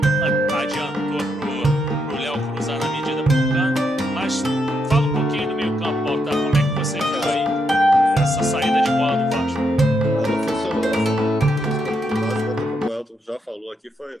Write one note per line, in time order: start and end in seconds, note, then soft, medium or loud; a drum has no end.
0.02 0.48 G2 medium
0.02 0.49 C5 medium
0.02 darbuka dum medium
0.15 darbuka tek soft
0.26 0.49 G3 soft
0.26 0.50 A#3 soft
0.26 0.50 D4 medium
0.26 darbuka tek medium
0.38 darbuka tek soft
0.48 0.87 G3 soft
0.48 0.87 A#3 soft
0.48 0.88 D4 medium
0.48 0.71 D5 medium
0.48 darbuka tek medium
0.61 darbuka tek soft
0.71 1.19 D3 medium
0.71 1.16 A#4 medium
0.71 darbuka tek medium
0.95 1.33 G3 soft
0.95 1.33 A#3 soft
0.95 1.33 D4 soft
0.95 darbuka tek medium
1.19 1.64 G2 medium
1.19 1.63 A4 medium
1.19 darbuka tek medium
1.30 darbuka tek soft
1.42 1.61 G3 medium
1.42 1.61 A#3 soft
1.42 1.61 D4 medium
1.42 darbuka tek medium
1.64 2.11 D#3 medium
1.64 2.08 A#4 medium
1.64 darbuka dum medium
1.76 darbuka tek soft
1.88 2.11 A#3 soft
1.88 2.12 D#4 soft
1.88 2.12 G4 medium
1.88 darbuka tek medium
1.99 darbuka tek soft
2.10 2.49 A#3 soft
2.10 2.50 D#4 soft
2.10 2.50 G4 medium
2.10 darbuka tek medium
2.22 darbuka tek soft
2.34 2.80 A#2 medium
2.34 darbuka tek medium
2.57 2.96 A#3 medium
2.57 2.96 D#4 soft
2.57 2.97 G4 medium
2.57 darbuka tek medium
2.80 3.27 D#3 medium
2.80 3.25 A#4 medium
2.80 darbuka tek medium
2.91 darbuka tek soft
3.03 3.24 A#3 soft
3.03 3.24 D#4 soft
3.03 3.24 G4 medium
3.03 darbuka tek medium
3.26 3.74 C3 medium
3.26 3.72 C5 loud
3.26 darbuka dum medium
3.39 darbuka tek soft
3.51 3.74 C4 soft
3.51 3.74 D#4 soft
3.51 3.74 G4 medium
3.51 darbuka tek medium
3.63 darbuka tek soft
3.75 4.12 C4 soft
3.75 4.12 D#4 soft
3.75 4.12 G4 medium
3.75 3.98 D5 loud
3.75 darbuka tek medium
3.88 darbuka tek soft
3.98 4.43 G2 medium
3.98 4.41 A#4 medium
3.98 darbuka tek medium
4.21 4.58 C4 soft
4.21 4.58 D#4 soft
4.21 4.59 G4 medium
4.21 darbuka tek medium
4.43 4.89 C3 medium
4.43 4.88 A4 medium
4.43 darbuka tek medium
4.68 4.87 C4 medium
4.68 4.86 D#4 soft
4.68 4.86 G4 medium
4.68 darbuka tek medium
4.90 5.36 D3 medium
4.90 5.34 A#4 medium
4.90 darbuka dum loud
5.04 darbuka tek soft
5.14 5.37 A3 soft
5.14 5.37 D4 soft
5.14 5.37 F#4 medium
5.14 darbuka tek medium
5.28 darbuka tek soft
5.38 5.75 A3 soft
5.38 5.75 D4 soft
5.38 5.75 F#4 medium
5.38 darbuka tek medium
5.61 6.06 A2 medium
5.61 darbuka tek medium
5.84 6.21 A3 soft
5.84 6.21 D4 soft
5.84 6.22 F#4 medium
5.84 darbuka tek medium
6.07 6.52 D3 medium
6.07 darbuka tek medium
6.20 darbuka tek soft
6.30 6.49 A3 soft
6.30 6.49 D4 soft
6.30 6.50 F#4 medium
6.30 6.54 D#5 medium
6.30 darbuka tek medium
6.43 darbuka tek soft
6.53 6.98 G2 medium
6.53 6.98 D5 medium
6.53 darbuka dum loud
6.65 darbuka tek soft
6.76 6.99 A#3 soft
6.76 7.00 D4 soft
6.76 7.00 G4 soft
6.76 darbuka tek medium
6.88 darbuka tek soft
6.99 7.37 A#3 soft
6.99 7.38 D4 soft
6.99 7.38 G4 medium
6.99 7.22 D#5 medium
6.99 darbuka tek medium
7.12 darbuka tek soft
7.22 7.69 D3 medium
7.22 7.69 F5 loud
7.22 darbuka tek medium
7.46 7.84 A#3 soft
7.46 7.85 D4 soft
7.46 7.85 G4 soft
7.46 darbuka tek medium
7.69 8.15 G2 medium
7.69 8.16 G5 medium
7.69 darbuka tek medium
7.82 darbuka tek soft
7.92 8.12 A#3 soft
7.92 8.13 D4 soft
7.92 8.12 G4 medium
7.92 darbuka tek medium
8.16 8.62 F2 medium
8.16 8.60 F5 medium
8.16 darbuka dum medium
8.29 darbuka tek soft
8.40 8.62 A3 soft
8.40 8.63 C4 soft
8.40 8.63 F4 medium
8.40 darbuka tek medium
8.52 darbuka tek soft
8.62 9.00 A3 soft
8.62 9.01 C4 soft
8.62 9.01 F4 medium
8.62 8.85 G5 medium
8.62 darbuka tek medium
8.75 darbuka tek soft
8.85 9.31 C3 medium
8.85 9.29 F5 loud
8.85 darbuka tek medium
9.09 9.47 A3 soft
9.09 9.47 C4 soft
9.09 9.48 F4 soft
9.09 darbuka tek medium
9.31 9.78 F2 medium
9.31 9.75 A#4 medium
9.31 darbuka tek medium
9.44 darbuka tek soft
9.56 9.75 A3 medium
9.56 9.75 C4 soft
9.56 9.76 F4 medium
9.56 darbuka tek medium
9.78 10.25 A2 medium
9.78 10.25 C5 loud
9.78 darbuka dum loud
9.90 darbuka tek soft
10.01 10.25 A3 soft
10.01 10.26 C#4 soft
10.01 10.26 E4 medium
10.01 darbuka tek medium
10.14 darbuka tek soft
10.24 10.63 A3 soft
10.24 10.64 C#4 soft
10.24 10.64 E4 medium
10.24 10.40 A#4 medium
10.24 darbuka tek medium
10.36 darbuka tek soft
10.43 10.48 A#4 medium
10.48 10.94 E2 medium
10.48 10.81 A4 medium
10.48 darbuka tek medium
10.71 11.10 A3 medium
10.71 11.11 C#4 soft
10.71 11.10 E4 medium
10.71 darbuka tek medium
10.83 10.93 C5 medium
10.93 11.41 A2 medium
10.93 11.05 A#4 medium
10.93 darbuka tek medium
11.06 11.39 A4 medium
11.06 darbuka tek soft
11.18 11.37 A3 soft
11.18 11.37 C#4 soft
11.18 11.37 E4 medium
11.18 darbuka tek medium
11.41 11.87 D3 medium
11.41 11.47 G4 medium
11.41 darbuka dum loud
11.48 11.56 G4 medium
11.53 darbuka tek soft
11.57 11.63 G4 medium
11.64 11.87 A3 soft
11.64 11.87 D4 soft
11.64 11.88 F#4 soft
11.64 11.70 G4 soft
11.64 darbuka tek medium
11.71 11.78 G4 medium
11.79 11.84 G4 soft
11.85 12.25 A3 soft
11.85 12.25 D4 soft
11.85 12.26 F#4 medium
11.85 11.92 G4 soft
11.85 darbuka tek medium
11.94 12.01 G4 soft
12.02 12.08 G4 soft
12.09 12.57 A2 medium
12.09 12.14 G4 soft
12.09 darbuka tek medium
12.15 12.22 G4 medium
12.23 12.29 G4 soft
12.23 darbuka tek soft
12.30 12.38 G4 medium
12.35 12.72 A3 soft
12.35 12.73 D4 soft
12.35 12.73 F#4 soft
12.35 darbuka tek medium
12.39 12.46 G4 medium
12.57 12.88 D3 medium
12.57 darbuka tek medium
12.69 darbuka tek soft
12.81 12.88 A3 soft
12.81 12.88 D4 soft
12.81 12.88 F#4 medium
12.81 darbuka tek medium